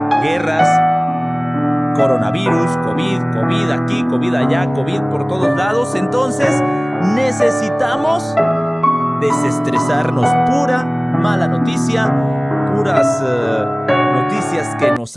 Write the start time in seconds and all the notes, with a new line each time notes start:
Already playing: D2 A2 D3 F#5 A5
0.11 A2 G#5
0.59 E2 D5 F#5
1.07 B2
1.54 D3
1.99 B2 E5
2.46 E2 G4 B4
2.95 B2
3.42 E3
3.92 B2
4.41 C#2
4.92 G#2
5.41 C#3 D5
5.92 G#2
6.42 D2 F#4 C#5
6.92 A2
7.40 D3 D5
7.91 A2
8.37 E2 G#4 E5
8.83 B2 C#6
9.30 D3 B5
9.75 B2 B5
10.23 E2 B4 F#5
10.70 B2
11.14 E3
11.60 B2
12.05 C#2
12.51 G#2
12.96 C#3 E5
13.42 G#2
13.88 D2 F#4 C#5
14.36 A2
14.82 D3 D5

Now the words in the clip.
guerras, coronavirus, COVID, COVID aquí, COVID allá, COVID por todos lados. Entonces, necesitamos desestresarnos. Pura mala noticia, puras eh, noticias que nos